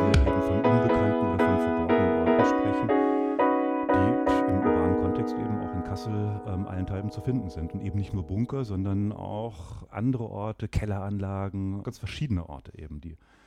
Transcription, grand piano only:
Already playing: C#4 E4 G#4 B4
0.26 C#4 E4 G#4 B4
0.64 B3 E4 G#4 B4
0.89 B3 E4 G#4 B4
1.39 B3 E4 G#4 B4
1.89 B3 E4 G#4 A#4
2.26 B3 E4 G#4 A#4
2.39 C#4 D#4 F#4 B4
2.89 C#4 D#4 F#4 G#4
3.39 C#4 D#4 F#4 B4
3.89 C#4 D#4 F#4 B4
4.26 C#4 D#4 F#4 B4
4.62 B3 D#4 G#4 A#4

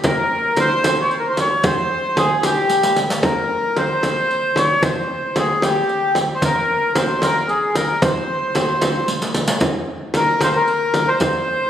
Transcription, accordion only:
0.05 A#4
0.60 C5
1.01 C#5
1.10 C5
1.19 A#4
1.29 C5
1.40 C#5
1.65 C5
2.18 G#4
2.44 G4
3.24 A#4
3.77 C5
4.57 C#5
4.84 C5
5.38 G#4
5.63 G4
6.35 C5
6.44 A#4
6.97 C5
7.23 A#4
7.49 G#4
7.76 A#4
8.03 C5
10.16 A#4
10.43 C5
10.55 A#4
11.08 C5

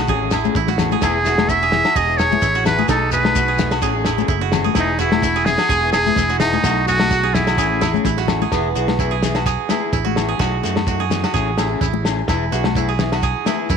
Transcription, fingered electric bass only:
0.09 A1
0.55 A1
1.02 E1
1.95 E1
2.42 A1
2.88 B1
3.82 A1
4.28 F#1
4.75 E1
5.69 E1
6.16 E1
6.64 B1
7.58 A1
8.05 A1
8.52 E1
8.76 B1
9.93 A1
10.39 B1
10.65 F#2
11.34 A1
11.81 A1
12.28 E1
12.52 B1
13.70 F#2

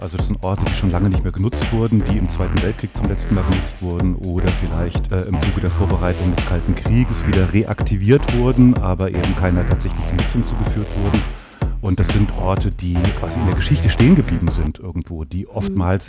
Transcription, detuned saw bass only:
0.57 E1
1.52 D2
2.00 E1
2.24 E1
2.95 E1
3.04 E1
3.19 E1
3.43 D2
4.38 E1
5.33 D2
5.57 E2
6.05 E2
6.28 E1
6.62 E1
6.85 E1
7.00 E1
7.24 D2
8.19 E1
9.14 D2
9.38 E1
9.86 E1
10.33 E1
10.66 E1
10.81 E1
11.05 D2
12.00 E1
12.95 D2
13.19 E2
13.67 E2
13.90 E1
14.23 E1
14.47 E1
14.62 E1

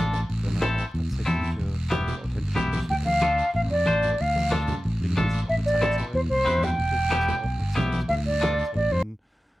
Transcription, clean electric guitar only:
Already playing: D4 F4 A4
0.61 C4 E4 A4
1.26 C4 E4 A4
1.90 B3 E4 G4
2.56 B3 E4 G4
3.22 D4 F4 A4
3.86 D4 F4 C5
4.51 D4 F4 A4
5.17 D4 F4 A4
5.81 C4 E4 A4
6.45 C4 E4 B4
7.10 B3 E4 G4
7.76 B3 E4 G4
8.41 D4 F4 A4

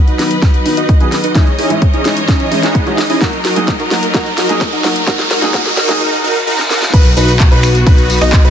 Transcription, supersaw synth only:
0.07 D#4 F#4 B4
0.42 D#4 F#4 B4
0.77 D#4 F#4 D#5
1.00 D#4 F#4 B4
1.24 D#4 F#4 B4
1.35 C#4 D#4 E4 G#4 D#5
1.59 C#4 D#4 E4 G#4 D#5
1.93 C#4 D#4 E4 G#4 D#5
2.28 C#4 D#4 E4 G#4 D#5
2.63 C#4 D#4 E4 G#4 F#5
2.87 C#4 D#4 E4 G#4 D#5
3.10 C#4 D#4 E4 G#4 D#5
3.21 D#4 F#4 A#4
3.45 D#4 F#4 A#4
3.80 D#4 F#4 A#4
4.15 D#4 F#4 A#4
4.38 D#4 F#4 A#4
4.73 D#4 F#4 A#4
5.07 D#4 F#4 A#4
5.31 D#4 F#4 A#4
5.54 D#4 F#4 A#4
5.77 D#4 F#4 A#4
6.00 D#4 F#4 A#4
6.24 D#4 F#4 A#4
6.47 D#4 F#4 A#4
6.70 D#4 F#4 A#4
6.94 D#4 F#4 B4
7.17 D#4 F#4 B4
7.52 D#4 F#4 B4
7.87 D#4 F#4 B4
8.21 D#4 F#4 D#5
8.45 D#4 F#4 B4

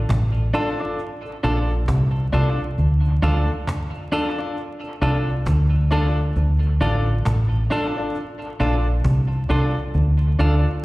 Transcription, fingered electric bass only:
0.09 A1
1.44 A#1
1.88 C2
2.33 C2
2.78 D2
3.23 D2
5.02 C2
5.46 D2
6.36 D2
6.81 A1
7.25 A1
8.60 A#1
9.05 C2
9.50 C2
9.95 D2
10.39 D2

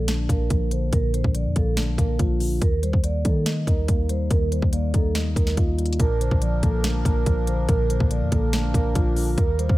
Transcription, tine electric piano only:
Already playing: A#2 D3 F3 A#3
0.08 D4
0.29 A#3
0.51 F3
0.72 D3
0.93 A#2
1.14 D3
1.35 F3
1.56 A#3
1.78 D4
1.98 A#3
2.19 F3
2.40 D3
2.62 D#3
2.83 G3
3.04 A#3
3.25 D#4
3.46 D#5
3.67 D#4
3.88 A#3
4.10 G3
4.30 D#3
4.52 G3
4.73 A#3
4.94 D#4
5.15 D#5
5.36 D#4
5.57 A#3
5.79 G3
6.00 A#2
6.21 D3
6.42 F3
6.63 A#3
6.84 D4
7.05 A#3
7.27 F3
7.48 D3
7.69 A#2
7.90 D3
8.11 F3
8.32 A#3
8.54 D4
8.74 A#3
8.95 F3
9.16 D3
9.38 D#3
9.59 G3

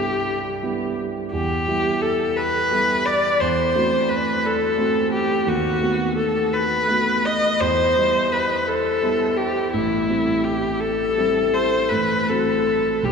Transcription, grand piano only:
Already playing: G2 G3 B3 E4
0.62 G3 B3 E4
1.33 E2
1.67 G3 B3 E4
2.70 G3 B3 E4
3.40 E2
3.75 A3 C4 F#4
4.78 A3 C4 F#4
5.46 D#2
5.80 A3 B3 F#4
6.88 A3 B3 F#4
7.60 E2
7.96 G3 B3 E4
9.02 G3 B3 E4
9.73 A1
10.09 G3 C4 E4
11.17 G3 C4 E4
11.91 A1
12.28 F#3 C4 F#4
13.03 B1

